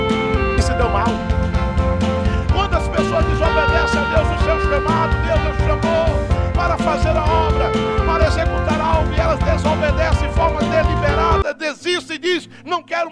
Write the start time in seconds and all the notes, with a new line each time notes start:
Already playing: C2 A4 C5 F5 A5 C6 A6
0.09 F3 A3 C4 F4 G4 A4, snare, ride
0.34 G1 F3 A3 C4 F4 G4 A4 G6, kick, ride
0.58 F1 F3 A3 C4 F4 A4 F6, kick, ride
0.81 F3 A3 C4 F4 G4 A4, kick, ride
0.93 F1
1.06 G1 F3 A3 C4 F4 A4, snare, ride
1.30 F1 F3 A3 C4 F4 A4, kick, ride
1.43 snare, ride
1.53 C2 F3 A3 C4 F4 A4, kick, ride
1.75 F2 F3 A3 C4 F4, kick, snare, ride
1.79 A4
2.01 F3 A3 C4 F4 A4, snare, ride
2.25 F1 F3 A3 C4 F4 A4, kick, ride
2.48 G1 G3 A#3 D4 G4 A#4 D5 G5 D6, kick, ride
2.73 G3 A#3 D4 G4 A#4, kick, ride
2.85 G1
2.97 A1 G3 A#3 D4 G4 A#4 G6, snare, ride
3.20 A#1 G3 A#3 D4 F4 G4 A#4, kick, ride
3.34 snare, ride
3.43 G2 G3 A#3 D4 G4 A#4 A#6, kick, ride
3.68 D2 G3 A#3 D4 G4 A4, kick, snare, ride
3.91 G3 A#3 D4 G4 A4 A#4, snare, ride
4.15 F1 G3 A#3 D4 F4 G4 A#4 F6, kick, open hi-hat, ride
4.40 G1 G3 A#3 D4 G4 A#4 G6, kick, hi-hat pedal, ride
4.64 G3 A#3 D4 F4 G4 A#4, kick, ride
4.75 G1, ride
4.86 A#1 G3 A#3 D4 G4 A#4 A#6, snare, ride
4.90 A#4
5.11 A1 G3 A#3 D4 G4 A#4, kick, ride
5.25 snare
5.35 G3 A#3 D4 G4 A#4, kick, ride
5.45 G1
5.58 A#1 G3 A#3 D4 G4 A#4, kick, snare, ride
5.71 A1
5.81 G3 A#3 D4 G4 A#4, snare, ride
5.94 G1
6.06 F1 G3 A#3 D4 G4 A#4, kick, open hi-hat, ride
6.17 G1
6.29 F1 F3 A3 C4 F4 A4 C5 F5 A5 C6, kick, hi-hat pedal, ride
6.55 F3 A3 C4 F4 G4 A4, kick, ride
6.66 F1, ride
6.78 G1 F3 A3 C4 F4 A4 F6, snare, ride
7.02 A1 F3 A3 C4 F4 A4, kick, ride
7.15 ride
7.25 F2 F3 A3 C4 F4 A4 A6, kick, ride
7.48 C2 F3 A3 C4 F4 A4, kick, snare, ride
7.72 F3 A3 C4 F4 G4 A4, snare, ride
7.97 G1 F3 A3 C4 F4 G4 A4 G6, kick, ride
8.22 F1 F3 A3 C4 F4 A4 F6, kick, ride
8.46 F3 A3 C4 F4 G4 C5, kick, ride
8.57 F1, ride
8.69 G1 F3 A3 C4 F4 A4, snare, ride
8.93 F1 F3 A3 C4 F4 A4, kick, ride
9.06 ride
9.17 C2 F3 A3 C4 F4 A4, kick, ride
9.40 F2 F3 A3 C4 F4 A4, kick, ride
9.64 F3 A3 C4 F4 A4, snare, ride
9.89 F1 F3 A3 C4 F4 A4, kick, ride
10.11 G1 G3 A#3 D4 G4 A#4 D5 G5 A#5 D6, kick, ride
10.36 G3 A#3 D4 G4 A#4, kick, ride
10.49 G1, ride
10.58 A1 G3 A#3 D4 F4 G4 A#4 F6, snare, ride
10.84 A#1 G3 A#3 D4 F4 G4 A#4, kick, ride
10.96 snare, ride
11.06 G2 G3 A#3 D4 G4 A4 A#4 A6, kick, ride
11.30 D2 G3 A#3 D4 G4 A#4 G6, kick, ride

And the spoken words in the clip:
e se dão mal? Quando as pessoas desobedecem a Deus o seu chamado, Deus as chamou para fazer a obra, para executar algo, e elas desobedecem de forma deliberada, desistem e diz: Não quero